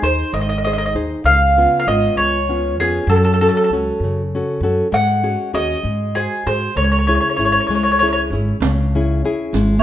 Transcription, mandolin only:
0, 0, Header, 1, 2, 480
1, 0, Start_track
1, 0, Tempo, 613497
1, 977, Time_signature, 6, 3, 24, 8
1, 7686, End_track
2, 0, Start_track
2, 0, Title_t, "Mandolin"
2, 0, Program_c, 0, 25
2, 26, Note_on_c, 0, 72, 74
2, 242, Note_off_c, 0, 72, 0
2, 264, Note_on_c, 0, 75, 68
2, 313, Note_off_c, 0, 75, 0
2, 322, Note_on_c, 0, 75, 49
2, 376, Note_off_c, 0, 75, 0
2, 384, Note_on_c, 0, 75, 67
2, 437, Note_off_c, 0, 75, 0
2, 455, Note_on_c, 0, 75, 53
2, 495, Note_off_c, 0, 75, 0
2, 504, Note_on_c, 0, 75, 68
2, 556, Note_off_c, 0, 75, 0
2, 573, Note_on_c, 0, 75, 53
2, 603, Note_off_c, 0, 75, 0
2, 613, Note_on_c, 0, 75, 65
2, 662, Note_off_c, 0, 75, 0
2, 672, Note_on_c, 0, 75, 54
2, 725, Note_off_c, 0, 75, 0
2, 983, Note_on_c, 0, 77, 84
2, 1384, Note_off_c, 0, 77, 0
2, 1405, Note_on_c, 0, 77, 65
2, 1461, Note_off_c, 0, 77, 0
2, 1469, Note_on_c, 0, 75, 76
2, 1697, Note_off_c, 0, 75, 0
2, 1700, Note_on_c, 0, 73, 69
2, 2152, Note_off_c, 0, 73, 0
2, 2191, Note_on_c, 0, 68, 70
2, 2405, Note_off_c, 0, 68, 0
2, 2423, Note_on_c, 0, 69, 65
2, 2462, Note_off_c, 0, 69, 0
2, 2471, Note_on_c, 0, 69, 46
2, 2531, Note_off_c, 0, 69, 0
2, 2540, Note_on_c, 0, 69, 55
2, 2596, Note_off_c, 0, 69, 0
2, 2611, Note_on_c, 0, 69, 49
2, 2660, Note_off_c, 0, 69, 0
2, 2670, Note_on_c, 0, 69, 62
2, 2719, Note_off_c, 0, 69, 0
2, 2731, Note_on_c, 0, 69, 47
2, 2778, Note_off_c, 0, 69, 0
2, 2793, Note_on_c, 0, 69, 54
2, 2838, Note_off_c, 0, 69, 0
2, 2850, Note_on_c, 0, 69, 54
2, 2895, Note_off_c, 0, 69, 0
2, 3865, Note_on_c, 0, 78, 93
2, 4312, Note_off_c, 0, 78, 0
2, 4339, Note_on_c, 0, 75, 94
2, 4813, Note_on_c, 0, 68, 70
2, 4836, Note_off_c, 0, 75, 0
2, 5059, Note_off_c, 0, 68, 0
2, 5060, Note_on_c, 0, 72, 69
2, 5277, Note_off_c, 0, 72, 0
2, 5296, Note_on_c, 0, 73, 62
2, 5343, Note_off_c, 0, 73, 0
2, 5352, Note_on_c, 0, 73, 50
2, 5402, Note_off_c, 0, 73, 0
2, 5412, Note_on_c, 0, 73, 53
2, 5458, Note_off_c, 0, 73, 0
2, 5467, Note_on_c, 0, 73, 50
2, 5524, Note_off_c, 0, 73, 0
2, 5533, Note_on_c, 0, 73, 55
2, 5586, Note_off_c, 0, 73, 0
2, 5595, Note_on_c, 0, 73, 42
2, 5628, Note_off_c, 0, 73, 0
2, 5638, Note_on_c, 0, 73, 45
2, 5698, Note_off_c, 0, 73, 0
2, 5708, Note_on_c, 0, 73, 45
2, 5753, Note_off_c, 0, 73, 0
2, 5763, Note_on_c, 0, 73, 52
2, 5818, Note_off_c, 0, 73, 0
2, 5829, Note_on_c, 0, 73, 40
2, 5875, Note_off_c, 0, 73, 0
2, 5885, Note_on_c, 0, 73, 58
2, 5937, Note_off_c, 0, 73, 0
2, 5949, Note_on_c, 0, 73, 45
2, 5990, Note_off_c, 0, 73, 0
2, 5999, Note_on_c, 0, 73, 45
2, 6054, Note_off_c, 0, 73, 0
2, 6064, Note_on_c, 0, 73, 41
2, 6118, Note_off_c, 0, 73, 0
2, 6129, Note_on_c, 0, 73, 47
2, 6181, Note_off_c, 0, 73, 0
2, 6195, Note_on_c, 0, 73, 43
2, 6243, Note_off_c, 0, 73, 0
2, 6252, Note_on_c, 0, 73, 55
2, 6302, Note_off_c, 0, 73, 0
2, 6325, Note_on_c, 0, 73, 42
2, 6349, Note_off_c, 0, 73, 0
2, 6358, Note_on_c, 0, 73, 54
2, 6411, Note_off_c, 0, 73, 0
2, 7686, End_track
0, 0, End_of_file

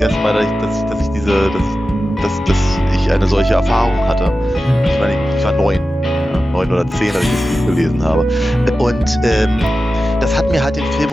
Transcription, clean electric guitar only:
0, 0, Header, 1, 2, 480
1, 0, Start_track
1, 0, Tempo, 594059
1, 86, Time_signature, 4, 2, 24, 8
1, 8968, End_track
2, 0, Start_track
2, 0, Title_t, "Clean electric guitar"
2, 0, Program_c, 0, 27
2, 0, Note_on_c, 0, 62, 43
2, 72, Note_on_c, 0, 57, 66
2, 84, Note_off_c, 0, 62, 0
2, 88, Note_on_c, 0, 61, 74
2, 101, Note_on_c, 0, 68, 78
2, 110, Note_on_c, 0, 71, 85
2, 1029, Note_off_c, 0, 57, 0
2, 1032, Note_on_c, 0, 57, 65
2, 1036, Note_off_c, 0, 68, 0
2, 1037, Note_off_c, 0, 61, 0
2, 1041, Note_on_c, 0, 61, 69
2, 1045, Note_off_c, 0, 71, 0
2, 1046, Note_on_c, 0, 68, 64
2, 1055, Note_on_c, 0, 71, 70
2, 1743, Note_off_c, 0, 71, 0
2, 1752, Note_on_c, 0, 71, 52
2, 1759, Note_off_c, 0, 68, 0
2, 1769, Note_on_c, 0, 68, 46
2, 1775, Note_off_c, 0, 61, 0
2, 1777, Note_off_c, 0, 57, 0
2, 1778, Note_on_c, 0, 61, 43
2, 1992, Note_on_c, 0, 54, 81
2, 1999, Note_off_c, 0, 61, 0
2, 1999, Note_off_c, 0, 71, 0
2, 2007, Note_off_c, 0, 68, 0
2, 2008, Note_on_c, 0, 61, 81
2, 2018, Note_on_c, 0, 64, 78
2, 2030, Note_on_c, 0, 69, 87
2, 2949, Note_off_c, 0, 54, 0
2, 2958, Note_on_c, 0, 54, 55
2, 2965, Note_off_c, 0, 61, 0
2, 2968, Note_on_c, 0, 61, 59
2, 2974, Note_off_c, 0, 69, 0
2, 2975, Note_off_c, 0, 64, 0
2, 2978, Note_on_c, 0, 64, 59
2, 2983, Note_on_c, 0, 69, 59
2, 3673, Note_off_c, 0, 69, 0
2, 3676, Note_on_c, 0, 68, 50
2, 3682, Note_off_c, 0, 54, 0
2, 3685, Note_off_c, 0, 64, 0
2, 3688, Note_on_c, 0, 64, 44
2, 3696, Note_off_c, 0, 61, 0
2, 3699, Note_on_c, 0, 59, 42
2, 3908, Note_on_c, 0, 49, 66
2, 3914, Note_off_c, 0, 59, 0
2, 3920, Note_off_c, 0, 68, 0
2, 3924, Note_on_c, 0, 59, 76
2, 3926, Note_off_c, 0, 64, 0
2, 3935, Note_on_c, 0, 64, 75
2, 3946, Note_on_c, 0, 68, 79
2, 4862, Note_off_c, 0, 49, 0
2, 4872, Note_on_c, 0, 49, 58
2, 4878, Note_off_c, 0, 59, 0
2, 4881, Note_off_c, 0, 64, 0
2, 4882, Note_on_c, 0, 59, 65
2, 4887, Note_off_c, 0, 68, 0
2, 4891, Note_on_c, 0, 64, 64
2, 4897, Note_on_c, 0, 68, 58
2, 5578, Note_off_c, 0, 68, 0
2, 5587, Note_on_c, 0, 68, 54
2, 5594, Note_off_c, 0, 64, 0
2, 5599, Note_off_c, 0, 49, 0
2, 5604, Note_on_c, 0, 64, 48
2, 5609, Note_off_c, 0, 59, 0
2, 5612, Note_on_c, 0, 59, 45
2, 5820, Note_on_c, 0, 47, 86
2, 5834, Note_on_c, 0, 57, 80
2, 5836, Note_off_c, 0, 68, 0
2, 5844, Note_off_c, 0, 59, 0
2, 5844, Note_off_c, 0, 64, 0
2, 5847, Note_on_c, 0, 62, 83
2, 5860, Note_on_c, 0, 66, 96
2, 6781, Note_off_c, 0, 47, 0
2, 6790, Note_on_c, 0, 47, 54
2, 6795, Note_off_c, 0, 62, 0
2, 6798, Note_off_c, 0, 57, 0
2, 6801, Note_on_c, 0, 57, 53
2, 6805, Note_off_c, 0, 66, 0
2, 6805, Note_on_c, 0, 62, 58
2, 6815, Note_on_c, 0, 66, 62
2, 7500, Note_off_c, 0, 66, 0
2, 7509, Note_on_c, 0, 66, 50
2, 7515, Note_off_c, 0, 62, 0
2, 7518, Note_off_c, 0, 47, 0
2, 7525, Note_on_c, 0, 62, 40
2, 7531, Note_off_c, 0, 57, 0
2, 7535, Note_on_c, 0, 57, 38
2, 7736, Note_off_c, 0, 57, 0
2, 7746, Note_on_c, 0, 57, 72
2, 7758, Note_off_c, 0, 66, 0
2, 7759, Note_off_c, 0, 62, 0
2, 7762, Note_on_c, 0, 61, 74
2, 7773, Note_on_c, 0, 68, 67
2, 7784, Note_on_c, 0, 71, 84
2, 8714, Note_off_c, 0, 57, 0
2, 8717, Note_on_c, 0, 57, 54
2, 8720, Note_off_c, 0, 61, 0
2, 8721, Note_off_c, 0, 68, 0
2, 8723, Note_on_c, 0, 61, 57
2, 8729, Note_off_c, 0, 71, 0
2, 8731, Note_on_c, 0, 68, 53
2, 8739, Note_on_c, 0, 71, 59
2, 8968, Note_off_c, 0, 57, 0
2, 8968, Note_off_c, 0, 61, 0
2, 8968, Note_off_c, 0, 68, 0
2, 8968, Note_off_c, 0, 71, 0
2, 8968, End_track
0, 0, End_of_file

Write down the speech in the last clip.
erste Mal, dass ich, dass ich, dass ich diese, dass ich, dass, dass ich eine solche Erfahrung hatte. Mhm. Und ich meine, ich, ich war neun, ja, neun oder zehn, als ich das Buch gelesen habe. Mhm. Und ähm, das hat mir halt den Film